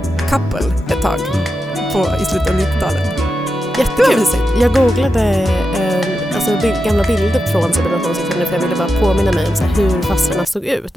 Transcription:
Already playing: D3 E3 F#3 G#3 B3 D4 E4 F#4 G#4 B4 D5
0.03 E2, high bongo, shaker
0.16 E3 B3 D4 F#4, finger snap, shaker
0.20 G#4 C#5
0.32 G#2, shaker
0.60 B1, high bongo, shaker
0.77 shaker
0.86 D2 D3 F#3 A3 B3 D4 E4 F#4 B4, kick, open hi-hat, shaker
0.91 B4
1.18 D5, shaker
1.33 open hi-hat, shaker
1.46 finger snap, open hi-hat, shaker
1.62 open hi-hat
1.72 D3 D4 E4 F#4 F#5, shaker
1.78 B4
1.90 open hi-hat, shaker
2.03 E5, kick, open hi-hat, shaker
2.19 open hi-hat
2.32 D2, kick, shaker
2.47 finger snap, shaker
2.60 D5, open hi-hat, shaker
2.76 mid tom
2.89 F#2, shaker
3.04 mid tom, open hi-hat, shaker
3.15 D2 D3 D4 E4 F#4 C#5, open hi-hat, shaker
3.20 B4
3.47 B4, shaker
3.61 open hi-hat, shaker
3.75 finger snap, mid tom, open hi-hat, shaker
3.90 open hi-hat
4.01 D3 D4 E4 F#4 B4, shaker
4.06 B4
4.18 open hi-hat, shaker
4.31 A1, open hi-hat, shaker
4.47 open hi-hat
4.60 F#2, kick, shaker
4.74 D3 D4 E4 F#4, finger snap, kick, shaker
4.79 B4
4.89 open hi-hat, shaker
5.04 kick
5.18 shaker
5.33 open hi-hat, shaker
5.44 E2 E3 G#3 B3 D4 E4 F#4 B4 D5, kick, open hi-hat, shaker
5.48 G#4 D5
5.75 D5, shaker
5.90 open hi-hat, shaker
6.03 finger snap, open hi-hat, shaker
6.18 open hi-hat
6.29 E3 B3 D4 F#4 F#5, shaker
6.33 G#4 D5
6.47 open hi-hat, shaker
6.60 E5, kick, open hi-hat, shaker
6.75 open hi-hat
6.89 E2, kick, shaker
7.04 finger snap, shaker
7.17 D5, open hi-hat, shaker
7.32 mid tom
7.46 G#2, shaker
7.61 mid tom, open hi-hat, shaker
7.72 E2 E3 B3 D4 F#4 C#5, open hi-hat, shaker
7.76 G#4 C#5
8.03 B4, shaker
8.18 open hi-hat, shaker
8.31 finger snap, mid tom, open hi-hat, shaker
8.46 open hi-hat
8.57 E3 B3 D4 F#4 B4, shaker
8.62 G#4 C#5
8.75 open hi-hat, shaker
8.88 B1, open hi-hat, shaker
9.04 open hi-hat
9.17 G#2, kick, shaker
9.33 finger snap, kick, mid tom, shaker
9.46 open hi-hat, shaker
9.60 E2 E3 B3 D4 F#4 G#4 C#5, kick, open hi-hat
9.73 B1 E3 B3 D4 F#4 G#4 C#5, shaker
9.89 open hi-hat, shaker
10.01 D2 D3 A3 B3 D4 E4 F#4 B4, kick, open hi-hat, shaker
10.06 B4
10.32 D5, shaker

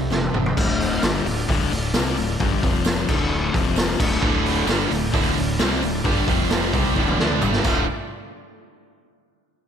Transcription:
0.00 C4 F4 A4
0.10 F1 F2 C3 F3 A3 C4 F4 A4, snare
0.24 B3, high tom
0.29 C4 D4
0.33 F1 F2 C3 E4, mid tom
0.38 F4 G4
0.44 F4 A4 B4, floor tom
0.49 C4 C5 D5
0.54 D1 D2 A2 D3 D4 F4 A4 D5 E5, kick, crash
0.80 open hi-hat
1.02 G1 G2 D3 G3, snare, open hi-hat, tambourine
1.25 D1 D2 A2, open hi-hat
1.49 D1 D2 A2 D3, kick, open hi-hat
1.70 D1 D2 A2, open hi-hat
1.93 C2 C3 G3 C4, snare, open hi-hat, tambourine
2.17 D1 D2 A2, open hi-hat
2.40 G1 G2 D3 G3, kick, open hi-hat
2.61 F1 F2 C3 F3 C4 F4 C5 F5, kick, open hi-hat
2.85 snare, open hi-hat, tambourine
3.06 D1 D2 A2 D3 D4 F4 A4 D5, kick, crash
3.53 F1 F2 C3 F3 C4 F4 C5 F5, kick, open hi-hat
3.76 snare, open hi-hat, tambourine
3.97 D1 D2 A2 D3 D4 F4 A4 D5, kick, crash
4.21 D1 D2 A2 D3, kick
4.46 open hi-hat
4.67 G1 G2 D3 G3, snare, open hi-hat, tambourine
4.91 D1 D2 A2, open hi-hat
5.12 D1 D2 A2 D3, kick, open hi-hat
5.37 D1 D2 A2, open hi-hat
5.59 C2 C3 G3 C4, snare, open hi-hat, tambourine
5.82 D1 D2 A2, open hi-hat
6.04 G1 G2 D3 G3, kick, open hi-hat
6.27 F1 F2 C3 F3 C4 F4 C5 F5, kick, open hi-hat
6.51 snare, open hi-hat, tambourine
6.73 C2 C3 G3 C4 D4 F4 A4 D5, kick, open hi-hat
6.96 D1 D2 A2 D3, kick
7.08 high tom
7.19 D2 D3 A3 D4, snare
7.31 mid tom
7.41 G1 G2 D3 G3, mid tom, tambourine
7.53 snare
7.64 D1 D2 A2 D3 A3 D4 F4 A4 D5, kick, crash, tambourine

